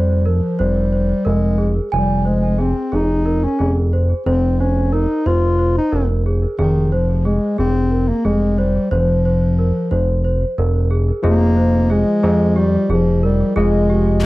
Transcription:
Already playing: analog synth bass F1, bass clarinet G3, celesta C5
0.25 bass clarinet F3, celesta A#4
0.59 analog synth bass F1, bass clarinet G3, celesta C5
0.92 celesta C5
1.25 analog synth bass F1, bass clarinet G#3, celesta A#4
1.58 celesta G#4
1.92 analog synth bass F1, bass clarinet G3, celesta G#5
2.25 bass clarinet G#3, celesta C5
2.58 bass clarinet C4, celesta G#4
2.92 analog synth bass F1, bass clarinet D#4, celesta G#4
3.25 celesta A#4
3.44 bass clarinet C#4
3.59 analog synth bass F1, celesta G#4
3.93 celesta C5
4.26 analog synth bass F1, bass clarinet C4, celesta C5
4.60 bass clarinet C#4, celesta C5
4.93 bass clarinet D#4, celesta A#4
5.26 analog synth bass F1, bass clarinet F4, celesta C5
5.59 celesta C5
5.78 bass clarinet D#4
5.92 analog synth bass F1, celesta A#4
6.26 celesta G#4
6.59 analog synth bass F1, bass clarinet D#3, celesta G#4
6.92 bass clarinet F3, celesta C5
7.25 bass clarinet G#3, celesta G#4
7.58 analog synth bass F1, bass clarinet C4, celesta G#4
7.91 celesta A#4
8.09 bass clarinet A#3
8.25 analog synth bass F1, bass clarinet G#3, celesta G#4
8.58 bass clarinet G3, celesta C5
8.91 analog synth bass F1, bass clarinet F3, celesta C5
9.25 celesta C5
9.59 celesta A#4
9.91 analog synth bass F1, celesta C5
10.24 celesta C5
10.58 analog synth bass F1, celesta A#4
10.91 celesta G#4
11.23 analog synth bass F1, tine electric piano F3 F4 C5 D#5, bass clarinet A#3, celesta G#4
11.57 celesta C5
11.90 bass clarinet G#3, celesta G#4
12.23 analog synth bass F2, celesta G#4
12.56 bass clarinet G3, celesta G4
12.90 analog synth bass F1, bass clarinet F3, celesta G#4
13.23 bass clarinet G3, celesta A#4
13.56 analog synth bass F1, tine electric piano F3 F4 G#4 D#5, bass clarinet G#3, celesta G#4
13.90 celesta G4

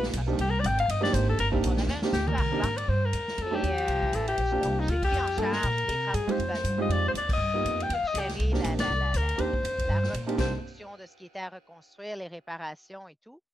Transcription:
Already playing: upright bass A#1, grand piano A#3 B3 D#4 F4 G4
0.03 snare
0.13 upright bass B1, kick, hi-hat pedal, ride
0.26 grand piano A#3 C4 D4 D#4 G4
0.38 upright bass C2, alto saxophone G4, kick, ride
0.50 alto saxophone A#4
0.60 upright bass G#1, alto saxophone D5, kick
0.64 alto saxophone G5, hi-hat pedal, ride
0.79 alto saxophone F5, ride
0.88 upright bass G1, alto saxophone D#5, kick, ride
1.01 grand piano A#3 C4 D4 D#4 G4, alto saxophone D5, snare
1.13 upright bass G#1, alto saxophone C5, kick, hi-hat pedal, ride
1.30 alto saxophone A4
1.38 upright bass G1, alto saxophone A#4, kick, ride
1.52 grand piano A#3 C4 D4 D#4 G4, kick
1.63 upright bass A#1, kick, hi-hat pedal, ride
1.77 snare
1.87 upright bass D#2, snare
2.02 grand piano A#3 C4 D4 D#4 G4, snare
2.13 upright bass D2, alto saxophone G4, snare, hi-hat pedal
2.27 alto saxophone A#4, mid tom
2.38 upright bass C2, kick, crash
2.51 grand piano A#3 C4 D4 D#4 G4
2.63 upright bass G#2, kick, hi-hat pedal, ride
2.77 alto saxophone D5, ride
2.88 upright bass G2, alto saxophone C5, kick
3.05 alto saxophone A#4
3.13 upright bass D#2, kick, hi-hat pedal, ride
3.28 snare
3.38 upright bass F2, alto saxophone A4, kick, ride
3.51 grand piano A3 C4 D4 D#4 G4
3.55 alto saxophone G4
3.63 upright bass D#2, kick, hi-hat pedal, ride
3.78 ride
3.88 upright bass C2, kick, ride
4.03 kick
4.12 upright bass A1, alto saxophone A4, kick, hi-hat pedal, ride
4.28 alto saxophone G4, ride
4.38 upright bass A#1, kick, ride
4.52 grand piano A#3 C4 D4 F4 G4
4.63 upright bass C2, kick, hi-hat pedal, ride
4.80 alto saxophone D#4
4.88 upright bass D2, alto saxophone F4, kick, ride
5.03 alto saxophone G4, kick, crash
5.12 upright bass F2, hi-hat pedal
5.27 ride
5.37 upright bass G2, grand piano G3 A#3 D4 F4 A4, alto saxophone A4, kick, ride
5.52 alto saxophone A#4, snare
5.63 upright bass A#2, kick, hi-hat pedal, ride
5.78 ride
5.88 upright bass C3, kick, ride
6.14 upright bass G#2, alto saxophone G#4, kick, hi-hat pedal, ride
6.27 grand piano G#3 C4 D#4 F4 G4, muted upright bass stroke, ride
6.31 alto saxophone C5
6.39 upright bass F2, kick, ride
6.54 snare
6.64 upright bass G2, kick, hi-hat pedal, ride
6.78 grand piano G#3 C4 D#4 F4 G4, alto saxophone D#5
6.89 upright bass F2, alto saxophone D5, kick, ride
7.08 alto saxophone C5
7.14 upright bass D#2, alto saxophone D5, kick, hi-hat pedal, ride
7.29 kick, crash
7.33 alto saxophone D#5
7.38 upright bass G2
7.54 grand piano A#3 B3 D#4 F4 G4
7.65 upright bass F2, kick, hi-hat pedal, ride
7.80 alto saxophone G5, ride
7.89 upright bass D#2, kick, ride
7.94 alto saxophone F5
8.03 muted upright bass stroke
8.08 alto saxophone D#5
8.14 upright bass C#2, kick, hi-hat pedal, ride
8.19 alto saxophone G4
8.29 snare, ride
8.39 upright bass C2, kick, ride
8.52 grand piano A#3 C4 D4 D#4 G4, snare
8.64 upright bass A#1, kick, hi-hat pedal, ride
8.78 alto saxophone D5, snare, ride
8.88 upright bass C2
9.14 upright bass D2, alto saxophone A#4, kick, hi-hat pedal, ride
9.29 ride
9.37 upright bass D#2, grand piano A#3 C4 D4 D#4 G4, alto saxophone C5, kick, ride
9.53 kick
9.63 upright bass F2, kick, hi-hat pedal, ride
9.78 kick, ride
9.89 upright bass G2, kick
10.04 snare
10.13 upright bass A#2, kick, hi-hat pedal, ride
10.27 grand piano A#3 C4 D4 D#4 G4, ride
10.37 upright bass C2, grand piano A#3 C4 D4 D#4 G4, alto saxophone C5, kick, snare, crash

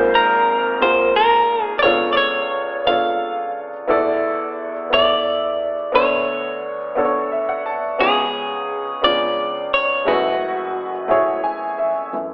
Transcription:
Already playing: upright piano G#1 G#2 A#3 F4 F#4 G#4 C5
0.15 clean electric guitar A#4
0.80 upright piano A#3 F4 F#4 G#4 A#4, clean electric guitar C5
1.16 clean electric guitar A#4
1.63 clean electric guitar G#4
1.79 upright piano B3, clean electric guitar C#5 D5
1.83 upright piano C#2 C#3 D4 F4 A4 C#5
2.13 clean electric guitar D5
2.17 clean electric guitar C#5
2.85 upright piano B3 D4 F4 A4 C#5, clean electric guitar F5
3.87 upright piano E2 E3 B3 E4 F#4 A4 D5
4.90 upright piano B3 E4 F#4 A4 E5, clean electric guitar D5
5.92 upright piano D2 D3 B3 D4 F#4 A4 C#5, clean electric guitar C#5
6.95 upright piano B3 D4 F#4 A4 C#5
7.05 upright piano C#5
7.32 upright piano E5
7.49 upright piano F#5
7.66 upright piano A5
7.98 upright piano C#2 C#3 B3 C#4 F#4 G#4 C#5, clean electric guitar G#4
9.02 upright piano C#2 C#3 B3 C#4 D4 F4 G#4, clean electric guitar D5
9.74 clean electric guitar C#5
10.05 upright piano F#1 F#2 G#3 E4 F#4 G#4 B4, clean electric guitar F#4
10.11 upright piano A3
11.08 upright piano A3 E4 F#4 G#4 C#5
11.44 upright piano G#5
11.78 upright piano E5
12.13 upright piano F#2 E3 A3

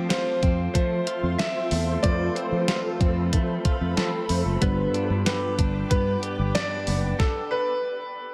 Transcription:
Already playing: clean electric guitar F3 C4, synth keys A3 C4 F4 C5, ambient pad F4 A4 C5 C6
0.09 clean electric guitar F4, grand piano C5, snare, closed hi-hat
0.43 fretless electric bass F2, clean electric guitar C4, kick, closed hi-hat
0.74 fretless electric bass F3, clean electric guitar A3, grand piano C5, kick, closed hi-hat
1.07 clean electric guitar F4, closed hi-hat
1.23 fretless electric bass F2
1.38 clean electric guitar C4, grand piano E5, snare, closed hi-hat
1.71 fretless electric bass E2, clean electric guitar A3, open hi-hat
2.03 fretless electric bass F2, clean electric guitar F3, synth keys A3 C4 F4 B4, grand piano D5, ambient pad B5, kick, closed hi-hat
2.12 synth keys C5
2.35 clean electric guitar C4, grand piano C5, closed hi-hat
2.52 fretless electric bass F3
2.68 clean electric guitar F4, snare, closed hi-hat
3.01 fretless electric bass F2, clean electric guitar C4, kick, closed hi-hat
3.33 fretless electric bass F3, clean electric guitar A3, kick, closed hi-hat
3.65 clean electric guitar F4, kick, closed hi-hat
3.81 fretless electric bass F2
3.97 fretless electric bass F3, clean electric guitar C4, grand piano A4, snare, closed hi-hat
4.29 fretless electric bass F2, clean electric guitar A3, open hi-hat
4.46 fretless electric bass F#1
4.61 fretless electric bass G1, synth keys G2 G3 B3 D4 B4, clean electric guitar B3, grand piano B4, ambient pad B4 D5 G5 D6, kick, closed hi-hat
4.94 clean electric guitar D4, closed hi-hat
5.10 fretless electric bass G2
5.26 clean electric guitar G4, grand piano B4, snare, closed hi-hat
5.59 fretless electric bass G1, clean electric guitar D4, kick, closed hi-hat
5.90 fretless electric bass G2, clean electric guitar B3, grand piano B4, kick, closed hi-hat
6.23 clean electric guitar G4, closed hi-hat
6.39 fretless electric bass G1
6.55 clean electric guitar D4, grand piano D5, snare, closed hi-hat
6.87 fretless electric bass F#1, clean electric guitar B3, open hi-hat
7.19 grand piano A4, kick, snare
7.51 grand piano B4

